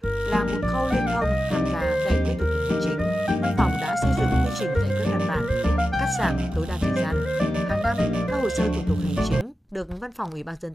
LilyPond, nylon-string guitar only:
\new Staff \with { instrumentName = "Nylon-string guitar" } { \time 4/4 \key g \minor \tempo 4 = 204 r4 <bes d' g'>8 r4. <bes d' g'>8 r8 | r4 <c' ees' g'>8 r4. <c' ees' g'>8 r8 | r4 <bes ees' g'>8 r4. <bes ees' g'>8 r8 | <c' d' fis'>8 r4 <c' d' fis'>8 <c' d' fis'>8 <c' d' fis'>8 r4 |
r4 <bes d' g'>8 r4. <bes d' bes'>8 r8 | r4 <c' ees' g'>8 r4. <c' ees' g'>8 r8 | r4 <bes ees' g'>8 r4. <bes ees' g'>8 r8 | r4 <a d' fis'>8 r4. <a d' fis'>8 r8 | }